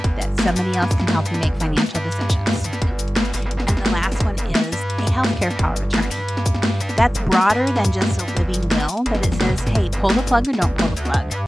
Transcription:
0.04 G1, kick, closed hi-hat
0.22 closed hi-hat, cabasa
0.39 snare, closed hi-hat
0.48 closed hi-hat, cabasa
0.56 G2, open hi-hat, cabasa
0.74 closed hi-hat
0.82 snare
0.91 kick, closed hi-hat, cabasa
1.00 snare
1.08 snare, closed hi-hat
1.26 closed hi-hat, cabasa
1.34 snare, cabasa
1.43 G1, kick, closed hi-hat
1.60 closed hi-hat, cabasa
1.78 snare, closed hi-hat
1.86 closed hi-hat, cabasa
1.95 G2, snare, closed hi-hat, cabasa
2.12 closed hi-hat
2.21 snare
2.30 kick, closed hi-hat, cabasa
2.47 snare, closed hi-hat
2.56 kick
2.64 closed hi-hat, cabasa
2.73 snare, cabasa
2.82 G1, kick, closed hi-hat
2.99 closed hi-hat, cabasa
3.08 closed hi-hat
3.16 snare, closed hi-hat
3.25 closed hi-hat, cabasa
3.34 G1, open hi-hat, cabasa
3.42 closed hi-hat
3.51 closed hi-hat
3.60 snare
3.68 G1, kick, closed hi-hat, cabasa
3.77 snare
3.86 snare, closed hi-hat
4.03 G1, closed hi-hat, cabasa
4.12 snare, cabasa
4.20 G1, kick, closed hi-hat
4.38 closed hi-hat, cabasa
4.55 snare, closed hi-hat
4.64 closed hi-hat, cabasa
4.72 G2, snare, closed hi-hat, cabasa
4.90 closed hi-hat
4.98 snare
5.07 kick, closed hi-hat, cabasa
5.24 snare, closed hi-hat
5.33 kick
5.42 closed hi-hat, cabasa
5.50 snare, cabasa
5.59 G1, kick, closed hi-hat
5.76 closed hi-hat, cabasa
5.94 snare, closed hi-hat
6.03 closed hi-hat, cabasa
6.11 G2, open hi-hat, cabasa
6.28 closed hi-hat
6.37 snare
6.46 kick, closed hi-hat, cabasa
6.54 snare
6.63 snare, closed hi-hat
6.80 closed hi-hat, cabasa
6.89 snare, cabasa
6.98 G1, kick, closed hi-hat
7.15 closed hi-hat, cabasa
7.32 snare, closed hi-hat
7.41 closed hi-hat, cabasa
7.50 G2, snare, closed hi-hat, cabasa
7.67 closed hi-hat
7.76 snare
7.84 kick, closed hi-hat, cabasa
8.02 snare, closed hi-hat
8.11 kick
8.19 closed hi-hat, cabasa
8.28 snare, cabasa
8.37 G1, kick, closed hi-hat
8.54 closed hi-hat, cabasa
8.63 closed hi-hat
8.71 snare, closed hi-hat
8.80 closed hi-hat, cabasa
8.89 open hi-hat, cabasa
8.97 closed hi-hat
9.06 G1, closed hi-hat
9.15 snare
9.23 kick, closed hi-hat, high tom, cabasa
9.32 snare, high tom
9.41 snare, closed hi-hat, mid tom
9.49 kick, mid tom
9.58 G1, closed hi-hat, cabasa
9.67 snare, mid tom, cabasa
9.75 G1, kick, closed hi-hat
9.93 closed hi-hat, cabasa
10.10 G1, snare, closed hi-hat
10.19 closed hi-hat, cabasa
10.27 snare, closed hi-hat, cabasa
10.45 closed hi-hat
10.53 snare
10.62 G1, kick, closed hi-hat, cabasa
10.79 snare, closed hi-hat
10.88 kick
10.97 D2, closed hi-hat, cabasa
11.05 snare, cabasa
11.14 kick, closed hi-hat
11.31 G2, closed hi-hat, cabasa

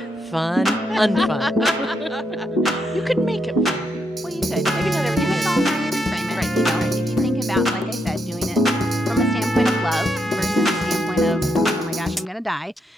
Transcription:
Already playing: A#3 A4 C5 D5 F5
0.17 A3 G#4 B4 C#5 E5
0.56 A3 B3 C#4 E4 G#4
0.67 clap
1.17 A3 B3 C#4 E4 B4
1.56 A3 B3 C#4 E4 A4
1.67 clap
2.17 E3 F#4 D#5
2.56 G#3 B3 D#4 E4 F#4
2.67 clap
3.17 G#3 B3 D#4 E4 B4
3.56 G#3 B3 D#4 E4 G#4
3.67 clap
4.17 D3 A3 E4 C#5, tambourine
4.31 tambourine
4.42 tambourine, high bongo, high conga
4.56 F#3 C#4 D4 E4 A4, tambourine
4.66 G#4, clap, tambourine, high bongo
4.81 tambourine, high conga
4.92 tambourine
5.06 tambourine, high bongo
5.17 F#3 C#4 D4 E4 A4 C#5, tambourine, high conga
5.31 high bongo
5.42 tambourine
5.56 F#3 C#4 D4 E4 B4, tambourine, high conga
5.67 clap, tambourine, high bongo
5.92 A#2 D4 F4 A4 C5, tambourine, high bongo
6.06 tambourine, high conga
6.17 tambourine
6.31 tambourine, high bongo
6.42 F4, tambourine, high conga
6.56 A#3 C4 D4 F4 A4, tambourine, high bongo
6.67 clap, tambourine
6.81 tambourine, high conga
6.91 tambourine, high bongo
7.07 tambourine
7.17 A#3 C4 D4 F4 C5, tambourine, high bongo, high conga
7.42 tambourine
7.56 A#3 C4 D4 F4 A#4, tambourine, high bongo, high conga
7.66 clap, tambourine
7.82 high bongo
7.92 tambourine
8.06 tambourine, high conga
8.15 A2 C#4 E4 B4 G#5, tambourine, high bongo
8.32 tambourine
8.41 tambourine, high bongo, high conga
8.56 A3 B3 C#4 E4 G#4, tambourine
8.67 G#4, clap, tambourine
8.81 tambourine, high bongo, high conga
8.91 tambourine
9.06 tambourine, high bongo
9.16 A3 B3 C#4 E4 A4 B4, tambourine, high conga
9.42 A4, tambourine, high bongo
9.56 A3 B3 C#4 E4 A4, tambourine, high conga
9.67 clap, tambourine, high bongo
9.92 C#5, tambourine
10.05 tambourine, high bongo, high conga
10.17 E3 D#4 F#4 G#4, tambourine
10.31 tambourine, high bongo
10.42 tambourine, high conga
10.56 G#3 B3 D#4 E4 F#4, tambourine
10.67 clap, tambourine, high bongo
10.81 tambourine, high conga
10.91 tambourine, high bongo
11.06 tambourine
11.17 G#3 B3 D#4 E4 B4, tambourine, high conga
11.31 high bongo
11.42 tambourine, low conga
11.55 G#3 B3 D#4 E4 G#4, tambourine, high bongo, high conga
11.67 clap, tambourine
11.81 tambourine
11.92 tambourine, high bongo
12.06 tambourine, high conga
12.17 D3 E4 F#4 A4 C#6, closed hi-hat

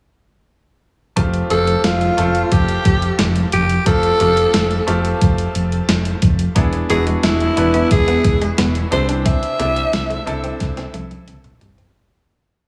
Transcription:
1.16 F1 A3 C4 F4 G4, kick, closed hi-hat
1.34 closed hi-hat
1.50 F1 A3 C4 F4 G4 A4, closed hi-hat
1.67 closed hi-hat
1.84 F1 F4, snare, closed hi-hat
2.01 closed hi-hat
2.17 F1 A3 C4 F4 A4, closed hi-hat
2.35 closed hi-hat
2.52 F1 G4, kick, closed hi-hat
2.69 closed hi-hat
2.85 F1, kick, closed hi-hat
3.02 closed hi-hat
3.19 F1, snare, closed hi-hat
3.36 closed hi-hat
3.52 F1 G4, closed hi-hat
3.70 closed hi-hat
3.86 F1 A3 C4 F4 A4, kick, closed hi-hat
4.03 closed hi-hat
4.20 F1 A3 C4 F4 G4, closed hi-hat
4.37 closed hi-hat
4.54 F1, snare, closed hi-hat
4.71 closed hi-hat
4.87 F1 A3 C4 F4 G4, closed hi-hat
5.05 closed hi-hat
5.21 F1, kick, closed hi-hat
5.38 closed hi-hat
5.55 F1, closed hi-hat
5.72 closed hi-hat
5.89 F1, snare, closed hi-hat
6.05 closed hi-hat
6.22 F1, kick, closed hi-hat
6.39 closed hi-hat
6.55 E1 B3 D4 E4 G#4, kick, closed hi-hat
6.73 muted clean electric guitar stroke, closed hi-hat
6.89 E1 B3 D4 E4 F#4 G#4, closed hi-hat
7.07 G#3, closed hi-hat
7.23 E1 G#3 E4, snare, closed hi-hat
7.40 closed hi-hat
7.57 E1 B3 D4 E4 B4, muted clean electric guitar stroke, closed hi-hat
7.74 B3, closed hi-hat
7.91 E1 G#4, kick, closed hi-hat
8.08 B3, closed hi-hat
8.24 E1, muted clean electric guitar stroke, kick, closed hi-hat
8.42 G#3, closed hi-hat
8.58 E1 B3, snare, closed hi-hat
8.75 closed hi-hat
8.91 C2 C4 D4 E4 G4 C5, muted clean electric guitar stroke, closed hi-hat
9.09 D4, closed hi-hat
9.26 C4 E5, kick, closed hi-hat
9.43 closed hi-hat
9.59 C2 A3 C4 D4 E4 G4, closed hi-hat
9.76 muted clean electric guitar stroke, closed hi-hat
9.93 C2, snare, closed hi-hat
10.10 A3, closed hi-hat
10.26 C2 C4 D4 E4 A4, muted clean electric guitar stroke, closed hi-hat
10.44 C4, closed hi-hat
10.60 C2, muted clean electric guitar stroke, kick, snare, closed hi-hat
10.77 C4, snare, closed hi-hat
10.94 C2 A3, closed hi-hat, high tom
11.11 closed hi-hat, high tom
11.28 C2, muted clean electric guitar stroke, closed hi-hat, mid tom
11.44 closed hi-hat, mid tom
11.61 C2 G3, closed hi-hat, floor tom
11.78 C4, closed hi-hat, floor tom

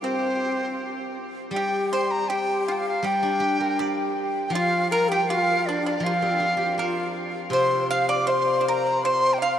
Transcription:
Already playing: G3
0.02 C4 C5
1.51 G3 G4 G5
1.56 G4
1.92 C5 C6
2.11 A#5
2.29 G4 G5
2.67 F4 F5
2.72 G5
2.78 F5
2.88 F5
3.03 G3 G4 G5
3.23 D4
3.40 G4
3.60 A#4
3.79 G4 D5
4.46 F3 G5
4.52 F4 F5
4.91 A#4 A#5
5.09 G4 G5
5.21 G5
5.26 F4 F5
5.66 D4 D5
5.81 D4
5.86 D4 D5
5.98 F3 F4
6.04 F4 G4 F5
6.14 F4
6.22 C4 G4
6.31 F4
6.40 F4 G4
6.50 F4
6.57 G4
6.64 F4
6.72 G4
6.78 A#4 C5
6.82 F4
7.50 C3 C5 C6
7.88 F5
8.09 D5 D6
8.27 C5 C6
8.61 C5
8.68 A#4 A#5
9.02 C5 C6
9.33 G5
9.38 F5

